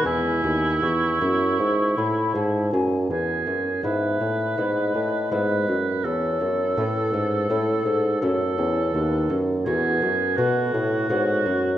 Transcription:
<<
  \new Staff \with { instrumentName = "Flute" } { \time 4/4 \key e \major \tempo 4 = 82 gis''4 cis'''4. b''8 a''8 gis''8 | b'4 e''4 dis''2 | cis''4 b'4 a'4 cis''4 | b'8 r8 b'2 cis''4 | }
  \new Staff \with { instrumentName = "Oboe" } { \time 4/4 \key e \major e'2.~ e'8 r8 | gis'4 b'2 b'4 | a'2. a'4~ | a'8 r8 gis'4 fis'2 | }
  \new Staff \with { instrumentName = "Lute" } { \clef bass \time 4/4 \key e \major << { <gis b e'>1 | r4 <gis b e'>4 <gis b e'>4 <gis b e'>4 | r4 <a cis' e'>4 <a cis' e'>4 <a cis' e'>4 | r4 <a b fis'>4 <a b fis'>4 <a b fis'>4 | } \\ { e,8 dis,8 e,8 fis,8 gis,8 a,8 gis,8 fis,8 | e,8 fis,8 gis,8 a,8 gis,8 a,8 gis,8 fis,8 | e,8 fis,8 a,8 gis,8 a,8 gis,8 fis,8 e,8 | dis,8 fis,8 e,8 fis,8 b,8 a,8 gis,8 fis,8 | } >> }
  \new Staff \with { instrumentName = "Bassoon" } { \clef bass \time 4/4 \key e \major e,8 dis,8 e,8 fis,8 gis,8 a,8 gis,8 fis,8 | e,8 fis,8 gis,8 a,8 gis,8 a,8 gis,8 fis,8 | e,8 fis,8 a,8 gis,8 a,8 gis,8 fis,8 e,8 | dis,8 fis,8 e,8 fis,8 b,8 a,8 gis,8 fis,8 | }
>>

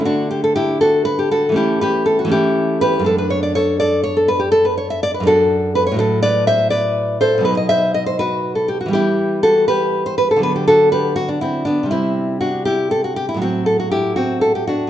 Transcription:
\new Staff \with { instrumentName = "Nylon-string guitar" } { \time 12/8 \key d \major \tempo 4. = 81 << { <d' fis'>8 g'16 a'16 <e' g'>8 <fis' a'>8 b'16 g'16 <fis' a'>8 <e' g'>8 <g' b'>8 a'16 fis'16 <e' g'>4 <g' b'>8 | a'16 b'16 cis''16 d''16 <a' cis''>8 <a' d''>8 cis''16 a'16 b'16 g'16 a'16 b'16 cis''16 e''16 d''16 b'16 <fis' a'>4 b'16 cis''16 | \key b \phrygian <a' c''>8 <b' d''>8 <c'' e''>8 <b' d''>4 <a' c''>8 b'16 dis''16 <c'' e''>8 dis''16 c''16 <fis' b'>8. a'16 g'16 fis'16 | <e' g'>4 <fis' a'>8 <g' b'>8. c''16 b'16 a'16 b'16 g'16 <fis' a'>8 <g' b'>8 fis'16 d'16 <c' e'>8 <b d'>8 |
<c' e'>4 <d' fis'>8 <e' g'>8 a'16 fis'16 g'16 e'16 <c' fis'>8 a'16 fis'16 <e' g'>8 <c' fis'>8 a'16 g'16 <d' fis'>8 | } \\ { <d a>2. <e a cis'>4. <e a cis'>4. | <fis, a d'>1~ <fis, a d'>8 <fis, a d'>4. | <a, fis fis'>2. <b, fis dis'>2. | <e g b>2. <d fis b>2. |
<c g>2. <a, fis>2. | } >> }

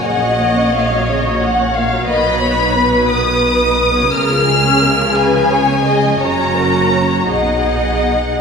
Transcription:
<<
  \new Staff \with { instrumentName = "Violin section" } { \time 6/8 \key fis \major \tempo 4. = 58 fis''4 eis''8 dis''8 r4 | b''4. dis'''4. | eis'''4. gis''4. | ais''4. fis''4. | }
  \new Staff \with { instrumentName = "Violin section" } { \time 6/8 \key fis \major dis''4. cis''8 fis''8 eis''8 | dis''8 cis''8 b'2 | ais'8 gis'8 ais'8 b'8 cis''8 dis''8 | cis''8 ais'8 cis''8 dis''4. | }
  \new Staff \with { instrumentName = "Viola section" } { \clef bass \time 6/8 \key fis \major << { cis''2. | b'2. | gis'2. | fis'4. gis'4. | } \\ { cis16 fis16 ais16 cis'16 ais16 fis16 cis16 fis16 ais16 cis'16 ais16 fis16 | dis16 fis16 b16 dis'16 b16 fis16 dis16 fis16 b16 dis'16 b16 fis16 | cis16 eis16 gis16 cis'16 gis16 eis16 cis16 eis16 gis16 cis'16 gis16 eis16 | cis'4. dis'4. | } >> }
  \new Staff \with { instrumentName = "Cello section" } { \clef bass \time 6/8 \key fis \major ais,2. | b,2. | cis2. | fis,4. b,4. | }
  \new Staff \with { instrumentName = "Double bass section" } { \clef bass \time 6/8 \key fis \major ais,,2. | b,,2. | cis,2. | fis,,4. b,,4. | }
>>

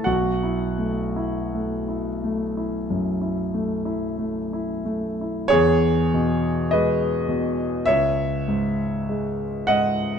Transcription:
<<
  \new Staff \with { instrumentName = "Grand piano" } { \time 4/4 \key e \major \tempo 4 = 47 <fis' fis''>2.~ <fis' fis''>8 r8 | <gis' cis''>4 <b' dis''>4 <cis'' e''>4. <dis'' fis''>8 | }
  \new Staff \with { instrumentName = "Grand piano" } { \time 4/4 \key e \major b,,16 e'16 a16 e'16 a16 e'16 a16 e'16 fis,16 e'16 a16 e'16 a16 e'16 a16 e'16 | e,8 b,8 gis8 b,8 cis,8 gis,8 gis8 gis,8 | }
>>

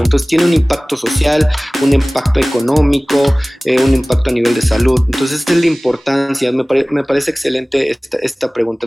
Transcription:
\new DrumStaff \with { instrumentName = "Drums" } \drummode { \time 4/4 \tempo 4 = 177 <hh bd>8 hh8 <hh sn>16 hh16 <hh bd>8 hh8 hh8 <hh sn>16 bd16 hh16 hh16 | <hh bd>8 hh8 <hh sn>16 hh16 <hh bd>16 sn16 hh16 hh16 <hh bd>8 <hh sn>8 hh16 hh16 | <hh bd>8 hh8 <hh sn>16 hh16 <hh bd>8 hh8 hh8 <hh sn>16 bd16 hh16 hh16 | <hh bd>8 hh8 <hh sn>16 hh16 <hh bd>16 sn16 <hh bd>16 hh16 <hh bd>8 <hh sn>8 hh16 hh16 |
<cymc sn>4 r4 r4 r4 | r4 r4 r4 r4 | }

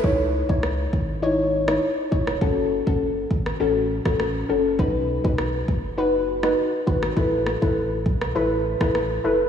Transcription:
<<
  \new Staff \with { instrumentName = "Synth pluck" } { \time 4/4 \key cis \minor \tempo 4 = 101 <dis' e' cis''>8. <dis' e' cis''>16 r4 <dis' e' cis''>8. <dis' e' cis''>8. <dis' e' cis''>8 | <cis' fis' a'>8. <cis' fis' a'>16 r4 <cis' fis' a'>8. <cis' fis' a'>8. <cis' fis' a'>8 | <dis' fis' b'>8. <dis' fis' b'>16 r4 <dis' fis' b'>8. <dis' fis' b'>8. <dis' fis' b'>8 | <e' a' b'>8. <e' a' b'>16 r4 <e' a' b'>8. <e' a' b'>8. <e' a' b'>8 | }
  \new Staff \with { instrumentName = "Sub bass" } { \clef bass \time 4/4 \key cis \minor cis,8. cis,8. gis,,4. r8 e,,8 | fis,,8. fis,,8. gis,,8 a,,8. a,,8. fis,,8 | b,,8. b,,8. fis,,4. r8 gis,,8 | a,,8. a,,8. b,,8 a,,8. a,,8. fis,,8 | }
  \new DrumStaff \with { instrumentName = "Drums" } \drummode { \time 4/4 bd8. bd16 ss8 bd8 r8. ss16 r8 bd16 ss16 | bd8. bd16 r8 bd16 ss16 r8. <bd ss>16 ss4 | bd8. bd16 ss8 bd8 r8. ss16 r8 bd16 ss16 | bd8 ss16 bd16 r8 bd16 ss16 r8. <bd ss>16 ss4 | }
>>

